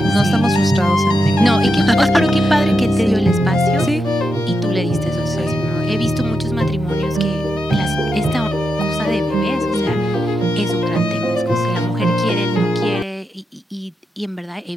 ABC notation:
X:1
M:3/4
L:1/16
Q:1/4=111
K:Eb
V:1 name="Violin"
g3 a b2 c'2 b2 a2 | g2 f2 e6 z2 | A2 f2 e2 d c B2 d2 | d4 e6 z2 |
c2 B c d3 e g3 f | e2 d2 e2 d2 c3 B | A2 G A B3 c e3 d | c2 B2 c2 B2 A3 G |]
V:2 name="Grand piano"
G,, D, D G G,, D, D G G,, D, D G | C,, G,, C G C,, G,, C G C,, G,, C G | F,, C, C A B,, B, E G B,, F, D A | E,, B,, E G E,, B,, E G E,, B,, E G |
E,,2 [EGB]4 [EGB]2 D,,2 [FAB]2 | E,,2 [EGB]4 [EGB]4 [EGB]2 | B,,2 [DFB]4 [DFB]2 =A,,2 [CFc]2 | B,,2 [DFB]4 [DFB]4 [DFB]2 |]
V:3 name="Cello" clef=bass
z12 | z12 | z12 | z12 |
z4 G,4 A,4 | z4 G,4 G,4 | z4 F,4 F,4 | z4 F,4 F,4 |]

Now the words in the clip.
No estamos frustrados en ningún No, y qué, pero qué padre que él te dio el espacio y tú le diste su espacio, ¿no? He visto muchos matrimonios que esta cosa de bebés, o sea, es un gran tema. Es como que la mujer quiere, él no quiere, y, y, y, en verdad he